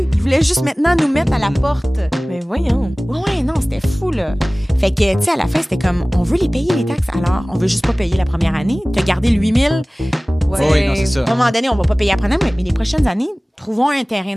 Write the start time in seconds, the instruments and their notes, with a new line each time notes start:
Already playing: analog synth bass C2
0.12 analog synth bass F2, kick, closed hi-hat
0.41 analog synth bass C3, kick, closed hi-hat
0.57 analog synth bass C3
0.70 closed hi-hat
0.86 analog synth bass C2
0.98 snare, clap, closed hi-hat
1.15 analog synth bass D#2
1.27 analog synth bass D2, kick, closed hi-hat
1.42 analog synth bass C#2
1.55 analog synth bass C2, kick, closed hi-hat
1.84 analog synth bass C2, closed hi-hat
2.12 analog synth bass C3, snare, clap, closed hi-hat
2.41 closed hi-hat
2.57 analog synth bass C2
2.69 analog synth bass C2, kick, closed hi-hat
2.98 analog synth bass A#1, closed hi-hat
3.27 analog synth bass A#1, snare, clap, closed hi-hat
3.55 analog synth bass A1, kick, closed hi-hat
3.84 analog synth bass G#1, kick, closed hi-hat
4.13 closed hi-hat
4.28 analog synth bass G1
4.41 analog synth bass G#1, snare, clap, closed hi-hat
4.69 analog synth bass C2, kick, closed hi-hat
4.98 analog synth bass G#2, kick, closed hi-hat
5.14 analog synth bass G#2
5.27 closed hi-hat
5.43 analog synth bass A#1
5.55 snare, clap, closed hi-hat
5.71 analog synth bass C2
5.84 analog synth bass C2, kick, closed hi-hat
6.00 analog synth bass B1
6.12 analog synth bass A#1, kick, closed hi-hat
6.41 analog synth bass A#1, closed hi-hat
6.57 closed hi-hat
6.69 analog synth bass A#2, snare, clap, closed hi-hat
6.98 kick, closed hi-hat
7.14 analog synth bass C2, closed hi-hat
7.26 analog synth bass C2, kick, closed hi-hat
7.55 analog synth bass A#1, closed hi-hat
7.84 analog synth bass A#1, snare, clap, closed hi-hat
8.12 analog synth bass C#2, kick, closed hi-hat
8.41 analog synth bass C2, kick, closed hi-hat
8.70 closed hi-hat
8.85 analog synth bass A#1
8.98 analog synth bass C2, snare, clap, closed hi-hat
9.27 analog synth bass F2, kick, closed hi-hat
9.55 analog synth bass C3, kick, closed hi-hat
9.71 analog synth bass C3
9.84 closed hi-hat
9.99 analog synth bass C2
10.13 snare, clap, closed hi-hat
10.28 analog synth bass D#2
10.41 analog synth bass D2, kick, closed hi-hat
10.57 analog synth bass C#2
10.70 analog synth bass C2, kick, closed hi-hat
10.98 analog synth bass C2, closed hi-hat
11.26 analog synth bass C3, snare, clap, closed hi-hat
11.55 closed hi-hat
11.72 analog synth bass C2
11.84 analog synth bass C2, kick, closed hi-hat
12.12 analog synth bass A#1, closed hi-hat
12.41 analog synth bass A#1, snare, clap, closed hi-hat
12.70 analog synth bass A1, kick, closed hi-hat
12.98 analog synth bass G#1, kick, closed hi-hat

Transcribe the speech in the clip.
Il voulait juste maintenant nous mettre à la porte. Mais voyons. Ouais, ouais, non, c'était fou, là. Fait que, tu sais, à la fin, c'était comme, on veut les payer, les taxes. Alors, on veut juste pas payer la première année. T'as gardé le 8000. Ouais. Oui, non, c'est À un ça. moment donné, on va pas payer après, mais, mais les prochaines années, trouvons un terrain